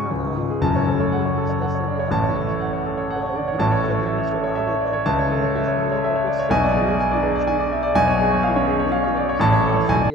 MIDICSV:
0, 0, Header, 1, 2, 480
1, 0, Start_track
1, 0, Key_signature, 3, "minor"
1, 0, Tempo, 522648
1, 570, Time_signature, 3, 2, 24, 8
1, 570, Tempo, 494641
1, 3450, Tempo, 485830
1, 9884, End_track
2, 0, Start_track
2, 0, Title_t, "Grand piano"
2, 0, Program_c, 0, 0
2, 0, Control_c, 0, 64, 127
2, 0, Note_on_c, 0, 37, 65
2, 0, Note_on_c, 0, 44, 45
2, 0, Note_on_c, 0, 66, 48
2, 0, Note_on_c, 0, 68, 46
2, 0, Note_on_c, 0, 73, 51
2, 0, Note_on_c, 0, 78, 45
2, 0, Note_on_c, 0, 80, 52
2, 0, Note_on_c, 0, 85, 68
2, 97, Note_off_c, 0, 85, 0
2, 103, Note_off_c, 0, 37, 0
2, 103, Note_on_c, 0, 37, 61
2, 110, Control_c, 0, 64, 0
2, 111, Note_off_c, 0, 68, 0
2, 115, Note_off_c, 0, 44, 0
2, 116, Note_off_c, 0, 66, 0
2, 118, Note_off_c, 0, 73, 0
2, 119, Note_off_c, 0, 78, 0
2, 119, Note_off_c, 0, 80, 0
2, 230, Note_on_c, 0, 44, 42
2, 291, Control_c, 0, 64, 127
2, 345, Note_on_c, 0, 65, 46
2, 415, Note_off_c, 0, 44, 0
2, 461, Note_on_c, 0, 68, 65
2, 530, Note_off_c, 0, 65, 0
2, 562, Note_off_c, 0, 37, 0
2, 562, Note_on_c, 0, 30, 73
2, 567, Note_on_c, 0, 81, 93
2, 568, Note_on_c, 0, 42, 75
2, 574, Note_off_c, 0, 68, 0
2, 590, Control_c, 0, 64, 0
2, 700, Note_on_c, 0, 73, 63
2, 746, Control_c, 0, 64, 127
2, 762, Note_off_c, 0, 81, 0
2, 814, Note_on_c, 0, 69, 60
2, 888, Note_off_c, 0, 73, 0
2, 939, Note_on_c, 0, 73, 58
2, 1005, Note_off_c, 0, 69, 0
2, 1058, Note_on_c, 0, 78, 66
2, 1127, Note_off_c, 0, 73, 0
2, 1186, Note_on_c, 0, 73, 59
2, 1247, Note_off_c, 0, 78, 0
2, 1304, Note_on_c, 0, 69, 62
2, 1371, Note_off_c, 0, 73, 0
2, 1421, Note_on_c, 0, 73, 65
2, 1490, Note_off_c, 0, 69, 0
2, 1539, Note_on_c, 0, 78, 69
2, 1608, Note_off_c, 0, 73, 0
2, 1664, Note_on_c, 0, 73, 55
2, 1727, Note_off_c, 0, 78, 0
2, 1793, Note_on_c, 0, 74, 54
2, 1850, Note_off_c, 0, 73, 0
2, 1901, Note_on_c, 0, 73, 64
2, 1903, Note_off_c, 0, 74, 0
2, 1970, Note_off_c, 0, 30, 0
2, 1973, Note_off_c, 0, 42, 0
2, 2012, Note_on_c, 0, 33, 75
2, 2018, Note_off_c, 0, 73, 0
2, 2020, Note_on_c, 0, 45, 75
2, 2020, Note_on_c, 0, 81, 96
2, 2033, Control_c, 0, 64, 0
2, 2139, Note_on_c, 0, 73, 61
2, 2211, Note_off_c, 0, 81, 0
2, 2219, Control_c, 0, 64, 127
2, 2259, Note_on_c, 0, 69, 64
2, 2330, Note_off_c, 0, 73, 0
2, 2377, Note_on_c, 0, 73, 62
2, 2450, Note_off_c, 0, 69, 0
2, 2491, Note_on_c, 0, 78, 62
2, 2568, Note_off_c, 0, 73, 0
2, 2616, Note_on_c, 0, 73, 62
2, 2684, Note_off_c, 0, 78, 0
2, 2744, Note_on_c, 0, 69, 59
2, 2806, Note_off_c, 0, 73, 0
2, 2853, Note_on_c, 0, 73, 62
2, 2930, Note_off_c, 0, 69, 0
2, 2980, Note_on_c, 0, 78, 70
2, 3045, Note_off_c, 0, 73, 0
2, 3100, Note_on_c, 0, 73, 58
2, 3169, Note_off_c, 0, 78, 0
2, 3225, Note_on_c, 0, 74, 56
2, 3289, Note_off_c, 0, 73, 0
2, 3339, Note_off_c, 0, 74, 0
2, 3343, Note_on_c, 0, 73, 67
2, 3412, Note_off_c, 0, 33, 0
2, 3416, Note_off_c, 0, 45, 0
2, 3446, Note_on_c, 0, 33, 76
2, 3457, Note_off_c, 0, 73, 0
2, 3457, Note_on_c, 0, 81, 102
2, 3460, Note_on_c, 0, 45, 82
2, 3468, Control_c, 0, 64, 0
2, 3576, Note_on_c, 0, 73, 66
2, 3615, Control_c, 0, 64, 127
2, 3647, Note_off_c, 0, 81, 0
2, 3694, Note_on_c, 0, 69, 62
2, 3766, Note_off_c, 0, 73, 0
2, 3804, Note_on_c, 0, 73, 64
2, 3885, Note_off_c, 0, 69, 0
2, 3918, Note_on_c, 0, 76, 66
2, 4000, Note_off_c, 0, 73, 0
2, 4036, Note_on_c, 0, 73, 64
2, 4117, Note_off_c, 0, 76, 0
2, 4165, Note_on_c, 0, 69, 66
2, 4236, Note_off_c, 0, 73, 0
2, 4287, Note_on_c, 0, 73, 67
2, 4361, Note_off_c, 0, 69, 0
2, 4403, Note_on_c, 0, 76, 76
2, 4484, Note_off_c, 0, 73, 0
2, 4522, Note_on_c, 0, 73, 65
2, 4603, Note_off_c, 0, 76, 0
2, 4651, Note_on_c, 0, 74, 60
2, 4724, Note_off_c, 0, 73, 0
2, 4775, Note_on_c, 0, 73, 75
2, 4776, Note_off_c, 0, 74, 0
2, 4859, Note_off_c, 0, 33, 0
2, 4866, Note_off_c, 0, 45, 0
2, 4899, Note_off_c, 0, 73, 0
2, 4901, Note_on_c, 0, 81, 103
2, 4903, Note_on_c, 0, 37, 87
2, 4921, Control_c, 0, 64, 0
2, 5030, Note_on_c, 0, 73, 66
2, 5094, Control_c, 0, 64, 127
2, 5095, Note_off_c, 0, 81, 0
2, 5155, Note_on_c, 0, 69, 69
2, 5219, Note_off_c, 0, 73, 0
2, 5273, Note_on_c, 0, 73, 66
2, 5342, Note_off_c, 0, 69, 0
2, 5391, Note_on_c, 0, 76, 69
2, 5461, Note_off_c, 0, 73, 0
2, 5515, Note_on_c, 0, 73, 69
2, 5581, Note_off_c, 0, 76, 0
2, 5634, Note_on_c, 0, 69, 70
2, 5703, Note_off_c, 0, 73, 0
2, 5749, Note_on_c, 0, 73, 70
2, 5822, Note_off_c, 0, 69, 0
2, 5874, Note_on_c, 0, 76, 75
2, 5939, Note_off_c, 0, 73, 0
2, 5987, Note_on_c, 0, 73, 69
2, 6061, Note_off_c, 0, 76, 0
2, 6096, Note_on_c, 0, 74, 65
2, 6177, Note_off_c, 0, 73, 0
2, 6220, Note_off_c, 0, 74, 0
2, 6220, Note_on_c, 0, 73, 76
2, 6305, Note_off_c, 0, 37, 0
2, 6325, Note_on_c, 0, 35, 89
2, 6335, Note_on_c, 0, 47, 91
2, 6335, Note_on_c, 0, 80, 110
2, 6342, Note_off_c, 0, 73, 0
2, 6362, Control_c, 0, 64, 0
2, 6456, Note_on_c, 0, 74, 77
2, 6510, Control_c, 0, 64, 127
2, 6530, Note_off_c, 0, 80, 0
2, 6578, Note_on_c, 0, 68, 73
2, 6650, Note_off_c, 0, 74, 0
2, 6702, Note_on_c, 0, 74, 72
2, 6770, Note_off_c, 0, 68, 0
2, 6826, Note_on_c, 0, 80, 77
2, 6891, Note_off_c, 0, 74, 0
2, 6930, Note_on_c, 0, 62, 62
2, 6934, Note_on_c, 0, 74, 71
2, 7011, Note_off_c, 0, 80, 0
2, 7042, Note_on_c, 0, 68, 72
2, 7121, Note_off_c, 0, 62, 0
2, 7123, Note_off_c, 0, 74, 0
2, 7171, Note_on_c, 0, 74, 78
2, 7236, Note_off_c, 0, 68, 0
2, 7289, Note_on_c, 0, 80, 85
2, 7359, Note_off_c, 0, 74, 0
2, 7410, Note_on_c, 0, 74, 74
2, 7476, Note_off_c, 0, 80, 0
2, 7531, Note_on_c, 0, 76, 66
2, 7595, Note_off_c, 0, 74, 0
2, 7639, Note_on_c, 0, 74, 84
2, 7645, Note_off_c, 0, 76, 0
2, 7710, Note_off_c, 0, 35, 0
2, 7715, Note_off_c, 0, 47, 0
2, 7757, Note_off_c, 0, 74, 0
2, 7758, Note_on_c, 0, 35, 92
2, 7764, Note_on_c, 0, 80, 122
2, 7767, Note_on_c, 0, 47, 98
2, 7775, Control_c, 0, 64, 0
2, 7881, Note_on_c, 0, 73, 78
2, 7950, Note_off_c, 0, 80, 0
2, 7954, Control_c, 0, 64, 127
2, 8009, Note_on_c, 0, 68, 76
2, 8069, Note_off_c, 0, 73, 0
2, 8117, Note_on_c, 0, 73, 70
2, 8194, Note_off_c, 0, 68, 0
2, 8236, Note_on_c, 0, 77, 81
2, 8308, Note_off_c, 0, 73, 0
2, 8362, Note_on_c, 0, 73, 74
2, 8363, Note_on_c, 0, 61, 73
2, 8428, Note_off_c, 0, 77, 0
2, 8471, Note_on_c, 0, 68, 80
2, 8551, Note_off_c, 0, 61, 0
2, 8551, Note_off_c, 0, 73, 0
2, 8594, Note_on_c, 0, 73, 78
2, 8666, Note_off_c, 0, 68, 0
2, 8715, Note_on_c, 0, 77, 83
2, 8787, Note_off_c, 0, 73, 0
2, 8834, Note_on_c, 0, 73, 72
2, 8909, Note_off_c, 0, 77, 0
2, 8961, Note_on_c, 0, 74, 69
2, 9029, Note_off_c, 0, 73, 0
2, 9080, Note_off_c, 0, 74, 0
2, 9084, Note_on_c, 0, 73, 81
2, 9159, Note_off_c, 0, 35, 0
2, 9164, Note_off_c, 0, 47, 0
2, 9187, Note_on_c, 0, 33, 90
2, 9200, Note_on_c, 0, 45, 90
2, 9200, Note_on_c, 0, 81, 116
2, 9202, Note_off_c, 0, 73, 0
2, 9218, Control_c, 0, 64, 0
2, 9315, Note_on_c, 0, 73, 77
2, 9368, Control_c, 0, 64, 127
2, 9394, Note_off_c, 0, 81, 0
2, 9444, Note_on_c, 0, 69, 74
2, 9512, Note_off_c, 0, 73, 0
2, 9554, Note_on_c, 0, 73, 67
2, 9639, Note_off_c, 0, 69, 0
2, 9666, Note_off_c, 0, 33, 0
2, 9672, Note_off_c, 0, 45, 0
2, 9674, Note_on_c, 0, 35, 92
2, 9677, Note_on_c, 0, 80, 105
2, 9682, Note_off_c, 0, 73, 0
2, 9704, Control_c, 0, 64, 0
2, 9798, Note_on_c, 0, 74, 67
2, 9855, Control_c, 0, 64, 127
2, 9879, Note_off_c, 0, 80, 0
2, 9884, Note_off_c, 0, 35, 0
2, 9884, Note_off_c, 0, 74, 0
2, 9884, End_track
0, 0, End_of_file